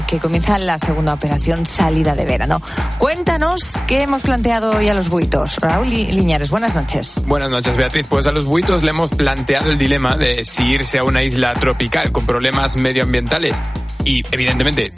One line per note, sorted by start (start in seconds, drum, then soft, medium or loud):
0.09 closed hi-hat medium
0.09 open hi-hat loud
0.23 closed hi-hat medium
0.23 tambourine medium
0.34 kick loud
0.34 closed hi-hat medium
0.34 tambourine medium
0.47 snare soft
0.47 closed hi-hat soft
0.47 tambourine soft
0.58 closed hi-hat medium
0.58 open hi-hat loud
0.72 closed hi-hat medium
0.72 tambourine medium
0.82 kick loud
0.82 snare loud
0.82 clap loud
0.82 closed hi-hat medium
0.82 tambourine medium
0.96 snare soft
0.96 tambourine soft
1.06 open hi-hat medium
1.06 open hi-hat loud
1.20 closed hi-hat soft
1.20 tambourine medium
1.31 kick loud
1.31 closed hi-hat medium
1.31 tambourine medium
1.45 closed hi-hat soft
1.45 tambourine soft
1.56 clap soft
1.56 closed hi-hat medium
1.56 open hi-hat loud
1.69 closed hi-hat soft
1.69 tambourine medium
1.80 kick loud
1.80 snare loud
1.80 clap loud
1.80 closed hi-hat medium
1.80 tambourine medium
1.94 tambourine soft
2.05 kick medium
2.05 closed hi-hat medium
2.05 open hi-hat loud
2.18 closed hi-hat soft
2.18 tambourine medium
2.29 kick loud
2.29 closed hi-hat medium
2.29 tambourine medium
2.42 snare soft
2.42 closed hi-hat soft
2.42 tambourine soft
2.53 closed hi-hat medium
2.53 open hi-hat loud
2.66 snare soft
2.66 closed hi-hat medium
2.66 tambourine medium
2.78 kick loud
2.78 snare loud
2.78 clap loud
2.78 closed hi-hat medium
2.78 tambourine medium
2.91 snare soft
2.91 closed hi-hat soft
2.91 tambourine soft
3.02 closed hi-hat medium
3.02 open hi-hat loud
3.16 closed hi-hat soft
3.16 tambourine medium
3.26 kick loud
3.26 closed hi-hat medium
3.26 tambourine soft
3.40 closed hi-hat soft
3.40 tambourine soft
3.51 snare soft
3.51 closed hi-hat medium
3.51 open hi-hat loud
3.64 snare soft
3.64 closed hi-hat soft
3.64 tambourine medium
3.75 kick loud
3.75 snare loud
3.75 clap loud
3.75 closed hi-hat medium
3.75 tambourine soft
3.89 tambourine soft
3.99 snare medium
3.99 closed hi-hat medium
3.99 open hi-hat loud
4.07 snare medium
4.07 closed hi-hat medium
4.12 snare medium
4.12 closed hi-hat medium
4.12 closed hi-hat soft
4.12 tambourine medium
4.18 snare medium
4.18 closed hi-hat medium
4.24 kick loud
4.24 closed hi-hat medium
4.24 tambourine medium
4.37 snare soft
4.37 closed hi-hat soft
4.37 tambourine soft
4.49 closed hi-hat medium
4.49 open hi-hat loud
4.62 closed hi-hat medium
4.62 tambourine medium
4.73 kick loud
4.73 snare loud
4.73 clap loud
4.73 closed hi-hat medium
4.73 tambourine medium
4.87 snare medium
4.87 tambourine soft
4.97 open hi-hat medium
4.97 open hi-hat loud
5.11 closed hi-hat soft
5.11 tambourine medium
5.22 kick loud
5.22 closed hi-hat medium
5.22 tambourine medium
5.35 closed hi-hat soft
5.35 tambourine soft
5.46 clap soft
5.46 closed hi-hat medium
5.46 open hi-hat loud
5.59 closed hi-hat soft
5.59 tambourine medium
5.70 kick loud
5.70 snare loud
5.70 clap loud
5.70 closed hi-hat medium
5.70 tambourine medium
5.85 tambourine soft
5.94 kick medium
5.94 closed hi-hat medium
5.94 open hi-hat loud
6.08 closed hi-hat soft
6.08 tambourine medium
6.19 kick loud
6.19 closed hi-hat medium
6.19 tambourine medium
6.33 snare soft
6.33 closed hi-hat soft
6.33 tambourine soft
6.43 closed hi-hat medium
6.43 open hi-hat loud
6.57 snare soft
6.57 closed hi-hat soft
6.57 tambourine medium
6.68 kick loud
6.68 snare loud
6.68 clap loud
6.68 closed hi-hat medium
6.68 tambourine medium
6.81 snare soft
6.81 closed hi-hat soft
6.81 tambourine soft
6.92 closed hi-hat medium
6.92 open hi-hat loud
7.06 closed hi-hat soft
7.06 tambourine medium
7.16 kick loud
7.16 closed hi-hat medium
7.16 tambourine medium
7.30 closed hi-hat soft
7.30 tambourine soft
7.41 snare soft
7.41 closed hi-hat medium
7.41 open hi-hat medium
7.54 snare soft
7.54 closed hi-hat soft
7.54 tambourine medium
7.65 kick loud
7.65 snare loud
7.65 clap loud
7.65 closed hi-hat loud
7.65 closed hi-hat medium
7.65 tambourine medium
7.80 tambourine soft
7.90 closed hi-hat medium
7.90 open hi-hat loud
8.03 closed hi-hat soft
8.03 tambourine medium
8.14 kick loud
8.14 closed hi-hat medium
8.14 tambourine medium
8.28 snare soft
8.28 closed hi-hat soft
8.28 tambourine soft
8.39 closed hi-hat medium
8.39 open hi-hat loud
8.52 closed hi-hat soft
8.52 tambourine medium
8.62 kick loud
8.62 snare loud
8.62 clap loud
8.62 closed hi-hat medium
8.62 tambourine medium
8.76 snare medium
8.76 tambourine soft
8.87 open hi-hat medium
8.87 open hi-hat loud
9.01 closed hi-hat soft
9.01 tambourine medium
9.12 kick loud
9.12 closed hi-hat medium
9.12 tambourine medium
9.25 closed hi-hat soft
9.25 tambourine soft
9.37 clap soft
9.37 closed hi-hat medium
9.37 open hi-hat medium
9.50 closed hi-hat soft
9.50 tambourine medium
9.61 kick loud
9.61 snare loud
9.61 clap loud
9.61 closed hi-hat medium
9.61 tambourine medium
9.75 tambourine soft
9.84 kick medium
9.84 closed hi-hat medium
9.84 open hi-hat loud
9.99 closed hi-hat soft
9.99 tambourine medium
10.09 kick loud
10.09 closed hi-hat medium
10.09 tambourine medium
10.22 snare soft
10.22 closed hi-hat soft
10.22 tambourine soft
10.33 closed hi-hat medium
10.33 open hi-hat loud
10.47 snare soft
10.47 closed hi-hat medium
10.47 tambourine medium
10.58 kick loud
10.58 snare loud
10.58 clap loud
10.58 closed hi-hat medium
10.58 tambourine medium
10.71 snare soft
10.71 closed hi-hat soft
10.71 tambourine soft
10.83 closed hi-hat medium
10.83 open hi-hat loud
10.96 closed hi-hat medium
10.96 tambourine medium
11.07 kick loud
11.07 closed hi-hat medium
11.07 tambourine medium
11.20 closed hi-hat soft
11.20 tambourine soft
11.31 snare soft
11.31 closed hi-hat medium
11.31 open hi-hat medium
11.45 snare soft
11.45 closed hi-hat medium
11.45 tambourine medium
11.56 kick loud
11.56 snare loud
11.56 clap loud
11.56 closed hi-hat medium
11.56 tambourine medium
11.70 tambourine soft
11.80 snare loud
11.80 closed hi-hat medium
11.80 open hi-hat medium
11.94 closed hi-hat medium
11.94 tambourine medium
12.04 kick loud
12.04 closed hi-hat medium
12.04 tambourine medium
12.18 snare loud
12.18 closed hi-hat medium
12.18 closed hi-hat soft
12.18 tambourine soft
12.29 open hi-hat loud
12.42 closed hi-hat medium
12.42 tambourine medium
12.53 kick loud
12.53 snare loud
12.53 clap loud
12.53 closed hi-hat medium
12.53 tambourine medium
12.67 tambourine soft
12.77 closed hi-hat medium
12.77 open hi-hat medium
12.91 closed hi-hat medium
12.91 tambourine medium
13.02 kick loud
13.02 closed hi-hat medium
13.02 tambourine medium
13.16 closed hi-hat soft
13.16 tambourine soft
13.26 clap soft
13.26 closed hi-hat medium
13.26 open hi-hat loud
13.40 closed hi-hat medium
13.40 tambourine medium
13.51 kick loud
13.51 snare loud
13.51 clap loud
13.51 closed hi-hat medium
13.51 tambourine medium
13.64 closed hi-hat soft
13.64 tambourine soft
13.75 kick medium
13.75 closed hi-hat medium
13.75 open hi-hat loud
13.89 closed hi-hat medium
13.89 tambourine medium
14.00 kick loud
14.00 closed hi-hat medium
14.00 tambourine medium
14.13 closed hi-hat soft
14.13 tambourine soft
14.24 snare loud
14.24 closed hi-hat medium
14.24 open hi-hat loud
14.37 snare medium
14.37 closed hi-hat medium
14.37 tambourine medium
14.43 snare medium
14.43 closed hi-hat medium
14.48 kick loud
14.48 snare medium
14.48 clap loud
14.48 closed hi-hat medium
14.48 tambourine medium
14.61 snare medium
14.61 closed hi-hat medium
14.61 closed hi-hat soft
14.61 tambourine soft
14.72 closed hi-hat medium
14.72 open hi-hat medium